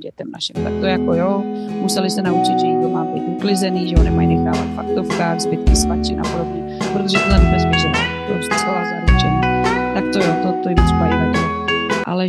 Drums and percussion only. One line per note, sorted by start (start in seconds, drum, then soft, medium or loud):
3.96 kick loud
3.96 closed hi-hat soft
4.53 cross-stick medium
4.53 closed hi-hat soft
5.10 cross-stick medium
5.10 closed hi-hat soft
5.67 kick medium
5.67 closed hi-hat medium
6.24 cross-stick medium
6.24 closed hi-hat medium
6.81 cross-stick medium
6.81 closed hi-hat medium
7.15 snare medium
7.30 floor tom medium
7.37 kick medium
7.37 closed hi-hat soft
7.94 cross-stick medium
7.94 closed hi-hat soft
8.51 cross-stick medium
8.51 closed hi-hat medium
9.08 kick loud
9.08 closed hi-hat soft
9.64 cross-stick medium
9.64 closed hi-hat soft
10.20 cross-stick medium
10.20 closed hi-hat medium
10.78 kick medium
10.78 closed hi-hat medium
11.34 cross-stick medium
11.34 closed hi-hat medium
11.91 cross-stick medium
11.91 closed hi-hat medium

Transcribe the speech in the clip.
dětem našim. Tak to jako jo, museli se naučit, že jídlo má být uklizený, že ho nemají nechávat v faktovkách, zbytky svačin a podobně, protože to ten pes vyžral. To zcela zaručeně. Tak to jo, to, to jim třeba i vadilo. Ale